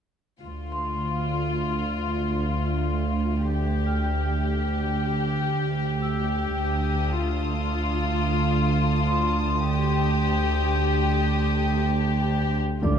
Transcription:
0.42 double bass section D2, cello section D2, violin section F4
0.72 vibraphone C6
3.54 violin section G4
3.86 vibraphone F6
6.02 vibraphone E6
6.59 double bass section D2, cello section D2, violin section A5 D#6
7.24 violin section F4
9.07 vibraphone C6
9.71 violin section G4
12.82 cello section D2 D3, double bass section D2, violin section F4, vibraphone D5 D6, impact

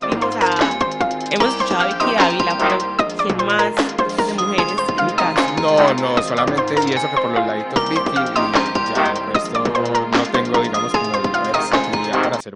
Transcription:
Already playing: 808-style bass G#1, string section D#3 G#3 C4 F4
0.01 synth pluck D5 D6, closed hi-hat
0.12 808-style bass G#2, kick, closed hi-hat
0.21 synth pluck C5 C6, closed hi-hat
0.32 closed hi-hat
0.41 synth pluck A#4 A#5, closed hi-hat, open hi-hat
0.46 closed hi-hat
0.52 closed hi-hat
0.56 closed hi-hat
0.60 808-style bass D#2, synth bell G#5, snare, clap, closed hi-hat
0.71 closed hi-hat
0.81 808-style bass G#1, synth pluck C5 C6, kick, closed hi-hat
0.91 closed hi-hat
1.00 808-style bass G#1, synth pluck F4 F5, kick, closed hi-hat
1.11 closed hi-hat
1.21 closed hi-hat
1.26 closed hi-hat
1.31 closed hi-hat
1.36 closed hi-hat
1.40 808-style bass C2, string section D#3 A#3 C4 G4, synth pluck A#4 A#5, synth bell D6, kick, closed hi-hat, crash
1.51 closed hi-hat
1.60 synth pluck C5 C6, closed hi-hat
1.71 808-style bass A#1, kick, closed hi-hat
1.80 synth pluck F5 F6, closed hi-hat
1.91 closed hi-hat
2.00 brass ensemble A#2 C3 D#3, synth pluck D#5 D#6, synth bell C6, closed hi-hat
2.19 synth pluck C5 C6, synth bell A#5, snare, clap, closed hi-hat
2.30 closed hi-hat
2.40 808-style bass C2, synth bell C6, kick, closed hi-hat
2.50 closed hi-hat
2.60 brass ensemble A#2 C3 D#3, closed hi-hat
2.70 closed hi-hat
2.80 closed hi-hat
2.99 808-style bass A#1, string section G#3 F4, synth pluck D#5 D#6, kick, closed hi-hat
3.10 closed hi-hat
3.19 synth pluck D5 D6, closed hi-hat
3.29 808-style bass A#2, kick, closed hi-hat
3.39 synth pluck C5 C6, closed hi-hat
3.50 closed hi-hat
3.59 synth pluck A#4 A#5, closed hi-hat
3.78 snare, clap, closed hi-hat
3.89 closed hi-hat
3.98 808-style bass A#1, synth pluck C5 C6, kick, closed hi-hat
4.09 closed hi-hat
4.18 808-style bass A#1, synth pluck A#4 A#5, kick, closed hi-hat
4.29 closed hi-hat
4.38 synth bell D#6, closed hi-hat
4.58 808-style bass F1, string section C4, synth pluck G#4 G#5, synth bell C6, kick, closed hi-hat
4.69 closed hi-hat
4.78 808-style bass D#1, synth pluck C5 C6, closed hi-hat
4.88 808-style bass F1, kick, closed hi-hat
4.98 synth pluck F5 F6, closed hi-hat
5.09 closed hi-hat
5.18 brass ensemble G#2 C3 D#3, synth pluck D#5 D#6, synth bell A#5, closed hi-hat
5.37 synth pluck C5 C6, synth bell G#5, snare, clap, closed hi-hat
5.48 closed hi-hat
5.57 808-style bass F1, synth bell A#5, kick, closed hi-hat
5.68 closed hi-hat
5.77 brass ensemble G#2 C3 D#3, closed hi-hat
5.88 closed hi-hat
5.98 closed hi-hat
6.17 808-style bass G#1, synth pluck D#5 D#6, kick, closed hi-hat
6.28 closed hi-hat
6.37 synth pluck D5 D6, closed hi-hat
6.47 808-style bass G#2, kick, closed hi-hat
6.57 synth pluck C5 C6, closed hi-hat
6.68 closed hi-hat
6.77 synth pluck A#4 A#5, closed hi-hat, open hi-hat
6.82 closed hi-hat
6.87 closed hi-hat
6.92 closed hi-hat
6.97 synth bell G#5
7.17 synth pluck C5 C6
7.36 synth pluck F4 F5
7.76 808-style bass C2, string section A#3 G4, synth pluck A#4 A#5, synth bell D6, kick, closed hi-hat
7.86 closed hi-hat
7.96 synth pluck C5 C6, closed hi-hat
8.06 808-style bass A#1, kick, closed hi-hat
8.16 synth pluck F5 F6, closed hi-hat
8.26 closed hi-hat
8.36 brass ensemble A#2 C3 D#3, synth pluck D#5 D#6, synth bell C6, closed hi-hat
8.55 synth pluck C5 C6, synth bell A#5, snare, clap, closed hi-hat
8.66 closed hi-hat
8.75 808-style bass C2, synth bell C6, kick, closed hi-hat
8.86 closed hi-hat
8.95 brass ensemble A#2 C3 D#3, closed hi-hat
9.06 closed hi-hat
9.16 closed hi-hat
9.35 808-style bass A#1, string section G#3 F4, synth pluck D#5 D#6, kick, closed hi-hat
9.45 closed hi-hat
9.55 synth pluck D5 D6, closed hi-hat
9.65 808-style bass A#2, kick, closed hi-hat
9.75 synth pluck C5 C6, closed hi-hat
9.85 closed hi-hat
9.95 synth pluck A#4 A#5, closed hi-hat
10.14 snare, clap, closed hi-hat
10.25 closed hi-hat
10.34 808-style bass A#1, synth pluck C5 C6, kick, closed hi-hat
10.45 closed hi-hat
10.54 808-style bass A#1, synth pluck A#4 A#5, kick, closed hi-hat
10.64 closed hi-hat
10.74 synth bell D#6, closed hi-hat
10.94 808-style bass F1, string section D#3 G#3 C4, synth pluck G#4 G#5, synth bell C6, kick, closed hi-hat
11.04 closed hi-hat
11.14 808-style bass D#1, synth pluck C5 C6, closed hi-hat
11.24 808-style bass F1, kick, closed hi-hat
11.34 synth pluck F5 F6, closed hi-hat
11.44 closed hi-hat
11.54 brass ensemble G#2 C3 D#3, synth pluck D#5 D#6, synth bell A#5, closed hi-hat
11.73 synth pluck C5 C6, synth bell G#5, snare, clap, closed hi-hat
11.84 closed hi-hat
11.93 808-style bass F1, synth bell A#5, kick, closed hi-hat
12.04 closed hi-hat
12.13 brass ensemble G#2 C3 D#3, closed hi-hat
12.23 closed hi-hat
12.33 closed hi-hat

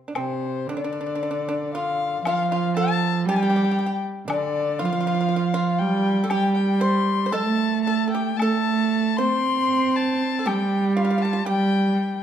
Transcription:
0.08 pipa D4
0.15 cello C3, pipa C4, violin C5, high woodblock
0.67 cello D3, pipa D4, violin D5
0.77 pipa D4
0.84 pipa D4
0.93 pipa D4
1.01 pipa D4
1.06 pipa D4
1.15 pipa D4
1.23 pipa D4
1.31 pipa D4
1.49 pipa D4
1.74 pipa F4, violin F5
2.23 cello F3, pipa F4, violin F5, high woodblock
2.51 pipa F4, violin F5
2.77 pipa A4, violin A5
3.25 cello G3, pipa G4, violin G5
3.36 pipa G4
3.42 pipa G4
3.50 pipa G4
3.56 pipa G4
3.64 pipa G4
3.71 pipa G4
3.79 pipa G4
3.86 pipa G4
4.27 cello D3, pipa D4, violin D5, high woodblock
4.79 cello F3, pipa F4, violin F5
4.85 pipa F4
4.92 pipa F4
5.01 pipa F4
5.07 pipa F4
5.15 pipa F4
5.21 pipa F4
5.29 pipa F4
5.36 pipa F4
5.54 pipa F4
5.78 cello G3, violin G5
6.24 pipa A4
6.29 cello G3, pipa G4, violin G5, high woodblock
6.54 violin G5
6.80 pipa C5, violin C6
7.26 pipa C5
7.31 cello A3, pipa A4, violin A5, low woodblock
7.84 pipa A4, violin A5
8.08 pipa A4, violin G5
8.15 pipa G4
8.37 cello A3, violin A5, high woodblock
8.42 pipa A4
9.17 cello C4, pipa C5, violin C6
9.96 violin A5
10.39 pipa A4
10.46 cello G3, pipa G4, violin G5, high woodblock
10.97 pipa F4, violin F5
11.05 pipa F4
11.11 pipa F4
11.18 pipa F4, violin A5
11.25 pipa F4
11.33 pipa F4
11.46 cello G3, pipa G4, violin G5

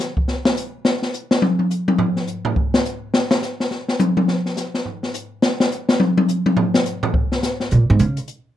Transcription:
0.17 kick
0.28 snare
0.45 snare
0.56 hi-hat pedal
0.85 snare
1.02 snare
1.14 hi-hat pedal
1.31 snare
1.42 high tom
1.59 high tom
1.70 hi-hat pedal
1.88 high tom
1.98 floor tom
2.16 snare
2.27 hi-hat pedal
2.45 floor tom
2.56 kick
2.74 snare
2.85 hi-hat pedal
3.14 snare
3.31 snare
3.42 snare, hi-hat pedal
3.60 snare
3.71 snare
3.88 snare
4.00 hi-hat pedal, high tom
4.17 high tom
4.28 snare
4.46 snare
4.57 snare, hi-hat pedal
4.74 snare
4.85 floor tom
5.03 snare
5.14 hi-hat pedal
5.42 snare
5.60 snare
5.71 hi-hat pedal
5.89 snare
6.00 high tom
6.18 high tom
6.28 hi-hat pedal
6.46 high tom
6.57 floor tom
6.74 snare
6.85 hi-hat pedal
7.03 floor tom
7.14 kick
7.32 snare
7.43 snare, hi-hat pedal
7.60 snare
7.71 upright bass A#2, closed hi-hat
7.90 upright bass G#2
7.99 upright bass C#3, closed hi-hat
8.17 closed hi-hat
8.28 closed hi-hat

